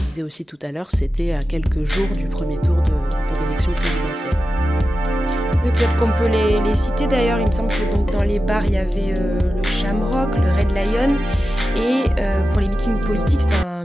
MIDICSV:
0, 0, Header, 1, 4, 480
1, 0, Start_track
1, 0, Key_signature, -1, "minor"
1, 0, Tempo, 483871
1, 927, Time_signature, 4, 2, 24, 8
1, 13524, End_track
2, 0, Start_track
2, 0, Title_t, "Analog synth pad"
2, 0, Program_c, 0, 89
2, 928, Note_on_c, 0, 53, 92
2, 928, Note_on_c, 0, 60, 78
2, 928, Note_on_c, 0, 62, 79
2, 928, Note_on_c, 0, 69, 99
2, 8567, Note_off_c, 0, 69, 0
2, 8568, Note_off_c, 0, 60, 0
2, 8606, Note_on_c, 0, 58, 81
2, 8606, Note_on_c, 0, 67, 95
2, 12407, Note_off_c, 0, 53, 0
2, 12407, Note_off_c, 0, 62, 0
2, 12408, Note_off_c, 0, 58, 0
2, 12445, Note_on_c, 0, 60, 81
2, 12446, Note_on_c, 0, 52, 84
2, 12446, Note_on_c, 0, 57, 84
2, 13524, Note_off_c, 0, 52, 0
2, 13524, Note_off_c, 0, 57, 0
2, 13524, Note_off_c, 0, 60, 0
2, 13524, Note_off_c, 0, 67, 0
2, 13524, End_track
3, 0, Start_track
3, 0, Title_t, "808-style bass"
3, 0, Program_c, 1, 38
3, 928, Note_on_c, 1, 26, 116
3, 1618, Note_off_c, 1, 26, 0
3, 1647, Note_on_c, 1, 26, 105
3, 2568, Note_off_c, 1, 26, 0
3, 2606, Note_on_c, 1, 38, 106
3, 2837, Note_off_c, 1, 38, 0
3, 2848, Note_on_c, 1, 26, 110
3, 3538, Note_off_c, 1, 26, 0
3, 3566, Note_on_c, 1, 26, 109
3, 4027, Note_off_c, 1, 26, 0
3, 4288, Note_on_c, 1, 26, 110
3, 4526, Note_on_c, 1, 38, 105
3, 4541, Note_off_c, 1, 26, 0
3, 4754, Note_off_c, 1, 38, 0
3, 4767, Note_on_c, 1, 26, 112
3, 5458, Note_off_c, 1, 26, 0
3, 5486, Note_on_c, 1, 38, 113
3, 6408, Note_off_c, 1, 38, 0
3, 6446, Note_on_c, 1, 26, 107
3, 6677, Note_off_c, 1, 26, 0
3, 6687, Note_on_c, 1, 26, 110
3, 7047, Note_on_c, 1, 28, 93
3, 7062, Note_off_c, 1, 26, 0
3, 7389, Note_off_c, 1, 28, 0
3, 7406, Note_on_c, 1, 26, 112
3, 7867, Note_off_c, 1, 26, 0
3, 7889, Note_on_c, 1, 26, 108
3, 8118, Note_off_c, 1, 26, 0
3, 8128, Note_on_c, 1, 26, 114
3, 8588, Note_off_c, 1, 26, 0
3, 8607, Note_on_c, 1, 26, 112
3, 9298, Note_off_c, 1, 26, 0
3, 9326, Note_on_c, 1, 26, 110
3, 10248, Note_off_c, 1, 26, 0
3, 10287, Note_on_c, 1, 38, 106
3, 10517, Note_off_c, 1, 38, 0
3, 10528, Note_on_c, 1, 26, 110
3, 11218, Note_off_c, 1, 26, 0
3, 11246, Note_on_c, 1, 26, 109
3, 11707, Note_off_c, 1, 26, 0
3, 11968, Note_on_c, 1, 26, 109
3, 12206, Note_on_c, 1, 38, 98
3, 12221, Note_off_c, 1, 26, 0
3, 12434, Note_off_c, 1, 38, 0
3, 12447, Note_on_c, 1, 26, 115
3, 13138, Note_off_c, 1, 26, 0
3, 13167, Note_on_c, 1, 38, 107
3, 13524, Note_off_c, 1, 38, 0
3, 13524, End_track
4, 0, Start_track
4, 0, Title_t, "Drums"
4, 927, Note_on_c, 9, 42, 68
4, 928, Note_on_c, 9, 36, 117
4, 1026, Note_off_c, 9, 42, 0
4, 1027, Note_off_c, 9, 36, 0
4, 1169, Note_on_c, 9, 42, 85
4, 1268, Note_off_c, 9, 42, 0
4, 1405, Note_on_c, 9, 42, 69
4, 1504, Note_off_c, 9, 42, 0
4, 1645, Note_on_c, 9, 42, 68
4, 1647, Note_on_c, 9, 36, 90
4, 1744, Note_off_c, 9, 42, 0
4, 1746, Note_off_c, 9, 36, 0
4, 1890, Note_on_c, 9, 42, 84
4, 1896, Note_on_c, 9, 39, 113
4, 1989, Note_off_c, 9, 42, 0
4, 1995, Note_off_c, 9, 39, 0
4, 2128, Note_on_c, 9, 42, 61
4, 2227, Note_off_c, 9, 42, 0
4, 2364, Note_on_c, 9, 42, 90
4, 2463, Note_off_c, 9, 42, 0
4, 2846, Note_on_c, 9, 42, 65
4, 2847, Note_on_c, 9, 36, 118
4, 2945, Note_off_c, 9, 42, 0
4, 2947, Note_off_c, 9, 36, 0
4, 3089, Note_on_c, 9, 42, 86
4, 3188, Note_off_c, 9, 42, 0
4, 3325, Note_on_c, 9, 42, 71
4, 3424, Note_off_c, 9, 42, 0
4, 3564, Note_on_c, 9, 42, 70
4, 3566, Note_on_c, 9, 36, 93
4, 3664, Note_off_c, 9, 42, 0
4, 3665, Note_off_c, 9, 36, 0
4, 3809, Note_on_c, 9, 42, 83
4, 3815, Note_on_c, 9, 39, 114
4, 3908, Note_off_c, 9, 42, 0
4, 3915, Note_off_c, 9, 39, 0
4, 4048, Note_on_c, 9, 42, 64
4, 4147, Note_off_c, 9, 42, 0
4, 4284, Note_on_c, 9, 42, 89
4, 4288, Note_on_c, 9, 36, 99
4, 4383, Note_off_c, 9, 42, 0
4, 4387, Note_off_c, 9, 36, 0
4, 4766, Note_on_c, 9, 42, 68
4, 4767, Note_on_c, 9, 36, 109
4, 4865, Note_off_c, 9, 42, 0
4, 4866, Note_off_c, 9, 36, 0
4, 5009, Note_on_c, 9, 42, 81
4, 5108, Note_off_c, 9, 42, 0
4, 5244, Note_on_c, 9, 42, 73
4, 5344, Note_off_c, 9, 42, 0
4, 5484, Note_on_c, 9, 42, 72
4, 5486, Note_on_c, 9, 36, 90
4, 5584, Note_off_c, 9, 42, 0
4, 5585, Note_off_c, 9, 36, 0
4, 5729, Note_on_c, 9, 42, 80
4, 5735, Note_on_c, 9, 39, 112
4, 5828, Note_off_c, 9, 42, 0
4, 5834, Note_off_c, 9, 39, 0
4, 5967, Note_on_c, 9, 42, 65
4, 6066, Note_off_c, 9, 42, 0
4, 6203, Note_on_c, 9, 42, 90
4, 6302, Note_off_c, 9, 42, 0
4, 6687, Note_on_c, 9, 36, 110
4, 6786, Note_off_c, 9, 36, 0
4, 7406, Note_on_c, 9, 36, 94
4, 7505, Note_off_c, 9, 36, 0
4, 7656, Note_on_c, 9, 39, 115
4, 7755, Note_off_c, 9, 39, 0
4, 7889, Note_on_c, 9, 36, 99
4, 7989, Note_off_c, 9, 36, 0
4, 8017, Note_on_c, 9, 37, 98
4, 8116, Note_off_c, 9, 37, 0
4, 8128, Note_on_c, 9, 36, 100
4, 8227, Note_off_c, 9, 36, 0
4, 8606, Note_on_c, 9, 42, 69
4, 8607, Note_on_c, 9, 36, 111
4, 8705, Note_off_c, 9, 42, 0
4, 8706, Note_off_c, 9, 36, 0
4, 8849, Note_on_c, 9, 42, 83
4, 8948, Note_off_c, 9, 42, 0
4, 9085, Note_on_c, 9, 42, 71
4, 9184, Note_off_c, 9, 42, 0
4, 9325, Note_on_c, 9, 42, 69
4, 9326, Note_on_c, 9, 36, 95
4, 9424, Note_off_c, 9, 42, 0
4, 9426, Note_off_c, 9, 36, 0
4, 9570, Note_on_c, 9, 42, 87
4, 9576, Note_on_c, 9, 39, 110
4, 9669, Note_off_c, 9, 42, 0
4, 9676, Note_off_c, 9, 39, 0
4, 9808, Note_on_c, 9, 42, 61
4, 9907, Note_off_c, 9, 42, 0
4, 10044, Note_on_c, 9, 42, 88
4, 10144, Note_off_c, 9, 42, 0
4, 10527, Note_on_c, 9, 42, 68
4, 10528, Note_on_c, 9, 36, 110
4, 10626, Note_off_c, 9, 42, 0
4, 10627, Note_off_c, 9, 36, 0
4, 10769, Note_on_c, 9, 42, 78
4, 10868, Note_off_c, 9, 42, 0
4, 11005, Note_on_c, 9, 42, 70
4, 11104, Note_off_c, 9, 42, 0
4, 11244, Note_on_c, 9, 42, 72
4, 11246, Note_on_c, 9, 36, 91
4, 11343, Note_off_c, 9, 42, 0
4, 11345, Note_off_c, 9, 36, 0
4, 11489, Note_on_c, 9, 42, 88
4, 11496, Note_on_c, 9, 39, 108
4, 11589, Note_off_c, 9, 42, 0
4, 11595, Note_off_c, 9, 39, 0
4, 11727, Note_on_c, 9, 42, 63
4, 11827, Note_off_c, 9, 42, 0
4, 11963, Note_on_c, 9, 42, 90
4, 11968, Note_on_c, 9, 36, 101
4, 12063, Note_off_c, 9, 42, 0
4, 12067, Note_off_c, 9, 36, 0
4, 12446, Note_on_c, 9, 42, 67
4, 12447, Note_on_c, 9, 36, 114
4, 12545, Note_off_c, 9, 42, 0
4, 12546, Note_off_c, 9, 36, 0
4, 12689, Note_on_c, 9, 42, 83
4, 12788, Note_off_c, 9, 42, 0
4, 12925, Note_on_c, 9, 42, 74
4, 13024, Note_off_c, 9, 42, 0
4, 13165, Note_on_c, 9, 42, 71
4, 13166, Note_on_c, 9, 36, 92
4, 13264, Note_off_c, 9, 42, 0
4, 13266, Note_off_c, 9, 36, 0
4, 13410, Note_on_c, 9, 42, 85
4, 13416, Note_on_c, 9, 39, 116
4, 13509, Note_off_c, 9, 42, 0
4, 13516, Note_off_c, 9, 39, 0
4, 13524, End_track
0, 0, End_of_file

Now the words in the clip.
disais aussi tout à l'heure, c'était à quelques jours du premier tour de l'élection présidentielle. Oui, peut-être qu'on peut les, citer d'ailleurs. Il me semble que donc dans les bars, il y avait euh, le Shamrock, le Red Lion. Et euh, pour les meetings politiques, c'était un